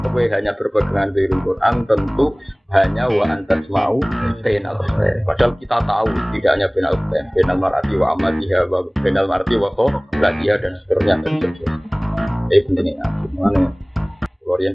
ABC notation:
X:1
M:4/4
L:1/16
Q:"Swing 16ths" 1/4=118
K:Ebmix
V:1 name="Slap bass" clef=bass
A,,,2 z4 _G,,,2 z2 F,,, z2 G,,, z =G,,, | A,,,2 z4 A,,,2 A,, E,, z E,, z A,, z =A,,, | B,,,2 z4 A,,,2 z2 F,,, z2 A,,, z =A,,, | B,,,2 z4 A,,,2 z2 F,,, z2 D,,2 z |
E,,2 z4 D,,2 z2 B,,, z2 D,, z =D,, | E,,2 z4 E,,2 E, F,, z E,, z G,,, A,,, =A,,, | B,,,2 z4 A,,,2 z2 F,,, z2 A,,, z =A,,, |]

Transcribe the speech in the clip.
kewe hanya berpegangan dengan Quran tentu hanya wa antas mau benal Padahal kita tahu tidak hanya benal benal marati wa amatiha wa benal marati wa ko dan seterusnya dan seterusnya. Eh penting ngaji mana ya? Kemudian